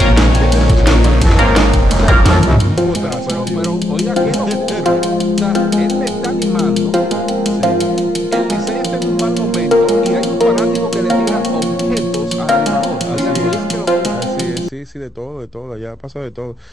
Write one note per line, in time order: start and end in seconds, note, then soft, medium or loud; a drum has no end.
0.00 0.68 A#1 loud
0.00 2.56 A#3 medium
0.00 0.07 A#3 medium
0.00 0.06 C4 medium
0.00 2.57 D#4 medium
0.00 0.07 F4 medium
0.00 0.07 A#4 loud
0.00 2.56 C#5 medium
0.00 kick medium
0.00 closed hi-hat medium
0.17 0.23 G#3 loud
0.17 snare loud
0.17 closed hi-hat medium
0.17 ride medium
0.26 snare soft
0.35 0.49 C4 medium
0.35 closed hi-hat medium
0.52 0.62 G#3 medium
0.52 closed hi-hat loud
0.52 ride medium
0.61 snare soft
0.69 1.20 A#1 loud
0.69 0.84 F3 medium
0.69 kick loud
0.69 closed hi-hat medium
0.78 snare soft
0.87 1.01 F3 medium
0.87 snare loud
0.87 closed hi-hat loud
0.87 ride medium
0.96 snare medium
1.04 1.10 F3 medium
1.04 closed hi-hat medium
1.22 1.37 F2 loud
1.22 1.27 F3 medium
1.22 kick loud
1.22 closed hi-hat loud
1.22 ride medium
1.30 snare soft
1.39 1.72 G#1 loud
1.39 1.45 A#3 loud
1.39 1.45 C4 medium
1.39 1.45 F4 medium
1.39 1.45 A#4 loud
1.39 closed hi-hat medium
1.56 1.62 G#3 loud
1.56 snare loud
1.56 closed hi-hat loud
1.56 ride medium
1.65 snare soft
1.74 2.24 F1 medium
1.74 1.88 C4 medium
1.74 kick medium
1.74 closed hi-hat medium
1.91 2.00 G#3 medium
1.91 closed hi-hat loud
1.91 ride medium
2.00 snare soft
2.08 2.22 F3 medium
2.08 2.15 A#3 loud
2.08 2.15 F4 medium
2.08 2.15 A#4 loud
2.08 kick loud
2.08 closed hi-hat medium
2.08 zap medium
2.26 2.42 F2 loud
2.26 2.40 F3 medium
2.26 snare medium
2.26 closed hi-hat loud
2.26 ride medium
2.34 high tom medium
2.43 2.59 C2 loud
2.43 2.49 F3 medium
2.43 closed hi-hat medium
2.52 mid tom medium
2.60 2.66 F3 medium
2.60 8.11 G#3 medium
2.60 13.66 F4 medium
2.60 5.35 C5 medium
2.60 closed hi-hat medium
2.78 2.84 F3 medium
2.78 2.83 C4 medium
2.78 2.84 C4 medium
2.78 2.84 F4 medium
2.78 closed hi-hat medium
2.95 3.01 G#3 loud
2.95 closed hi-hat medium
3.12 3.26 C4 medium
3.12 closed hi-hat medium
3.30 3.39 G#3 medium
3.30 closed hi-hat medium
3.47 3.61 F3 medium
3.47 closed hi-hat medium
3.64 3.78 F3 medium
3.64 closed hi-hat medium
3.82 3.87 F3 medium
3.82 closed hi-hat medium
3.99 4.05 F3 medium
3.99 closed hi-hat medium
4.16 4.23 F3 medium
4.16 4.22 C4 medium
4.16 4.23 C4 medium
4.16 4.23 F4 loud
4.16 closed hi-hat medium
4.34 4.39 G#3 loud
4.34 closed hi-hat medium
4.51 4.65 C4 medium
4.51 closed hi-hat medium
4.68 4.78 G#3 medium
4.68 closed hi-hat medium
4.86 5.00 F3 medium
4.86 4.92 F3 loud
4.86 4.92 C4 medium
4.86 4.92 F4 loud
4.86 closed hi-hat medium
5.03 5.17 F3 medium
5.03 closed hi-hat medium
5.20 5.26 F3 medium
5.20 closed hi-hat medium
5.38 5.43 F3 medium
5.38 8.12 A#4 medium
5.38 closed hi-hat medium
5.55 5.61 F3 medium
5.55 5.61 C4 medium
5.55 5.61 F4 medium
5.55 closed hi-hat medium
5.72 5.78 G#3 loud
5.72 closed hi-hat medium
5.90 6.04 C4 medium
5.90 closed hi-hat medium
6.07 6.17 G#3 medium
6.07 closed hi-hat medium
6.24 6.39 F3 medium
6.24 closed hi-hat medium
6.42 6.56 F3 medium
6.42 closed hi-hat medium
6.59 6.65 F3 medium
6.59 closed hi-hat medium
6.76 6.82 F3 medium
6.76 closed hi-hat medium
6.94 7.00 F3 medium
6.94 6.99 C4 medium
6.94 7.00 C4 medium
6.94 7.00 F4 loud
6.94 closed hi-hat medium
7.11 7.17 G#3 loud
7.11 closed hi-hat medium
7.28 7.43 C4 medium
7.28 closed hi-hat medium
7.46 7.55 G#3 medium
7.46 closed hi-hat medium
7.63 7.70 F3 medium
7.63 7.77 F3 medium
7.63 7.70 C4 medium
7.63 7.70 F4 loud
7.63 closed hi-hat medium
7.80 7.95 F3 medium
7.80 closed hi-hat medium
7.98 8.04 F3 medium
7.98 closed hi-hat medium
8.15 8.21 F3 medium
8.15 13.66 A#3 medium
8.15 13.66 C#5 medium
8.15 closed hi-hat medium
8.32 8.39 A#3 medium
8.32 8.38 C4 medium
8.32 8.39 F4 medium
8.32 8.39 A#4 medium
8.32 closed hi-hat medium
8.50 8.56 G#3 loud
8.50 closed hi-hat medium
8.67 8.81 C4 medium
8.67 closed hi-hat medium
8.84 8.94 F3 medium
8.84 closed hi-hat medium
9.02 9.16 F3 medium
9.02 closed hi-hat medium
9.19 9.33 F3 medium
9.19 closed hi-hat medium
9.36 9.42 F3 medium
9.36 closed hi-hat medium
9.54 9.60 F3 medium
9.54 closed hi-hat medium
9.71 9.78 A#3 loud
9.71 9.77 C4 medium
9.71 9.78 F4 medium
9.71 9.78 A#4 loud
9.71 closed hi-hat medium
9.89 9.94 G#3 loud
9.89 closed hi-hat medium
10.06 10.20 C4 medium
10.06 closed hi-hat medium
10.23 10.33 F3 medium
10.23 closed hi-hat medium
10.41 10.55 F3 medium
10.41 10.47 A#3 medium
10.41 10.47 F4 medium
10.41 10.47 A#4 loud
10.41 closed hi-hat medium
10.58 10.72 F3 medium
10.58 closed hi-hat medium
10.75 10.81 F3 medium
10.75 closed hi-hat medium
10.93 10.98 F3 medium
10.93 closed hi-hat medium
11.10 11.16 A#3 medium
11.10 11.16 C4 medium
11.10 11.16 F4 medium
11.10 11.16 A#4 medium
11.10 closed hi-hat medium
11.27 11.33 G#3 loud
11.27 closed hi-hat medium
11.45 11.59 C4 medium
11.45 closed hi-hat medium
11.62 11.71 F3 medium
11.62 closed hi-hat medium
11.79 11.94 F3 medium
11.79 closed hi-hat medium
11.97 12.11 F3 medium
11.97 closed hi-hat medium
12.14 12.20 F3 medium
12.14 closed hi-hat medium
12.31 12.37 F3 medium
12.31 closed hi-hat loud
12.49 12.55 A#3 loud
12.49 12.54 C4 medium
12.49 12.55 F4 medium
12.49 12.55 A#4 loud
12.49 closed hi-hat medium
12.66 12.72 G#3 loud
12.66 closed hi-hat medium
12.83 12.98 C4 medium
12.83 closed hi-hat medium
13.01 13.10 F3 medium
13.01 closed hi-hat medium
13.01 swell medium
13.18 13.32 C#4 medium
13.18 closed hi-hat medium
13.35 13.45 F3 loud
13.35 closed hi-hat medium
13.53 13.67 G#3 medium
13.53 closed hi-hat medium
13.70 13.76 F3 medium
13.70 14.69 G#3 medium
13.70 14.69 F4 medium
13.70 14.69 C5 medium
13.70 closed hi-hat medium
13.87 13.94 F3 medium
13.87 13.94 C4 medium
13.87 13.93 C4 medium
13.87 13.94 F4 medium
13.87 closed hi-hat medium
14.05 14.10 G#3 loud
14.05 closed hi-hat medium
14.22 14.36 C4 medium
14.22 closed hi-hat medium
14.39 14.49 F3 medium
14.39 closed hi-hat medium
14.57 14.69 F3 medium
14.57 closed hi-hat medium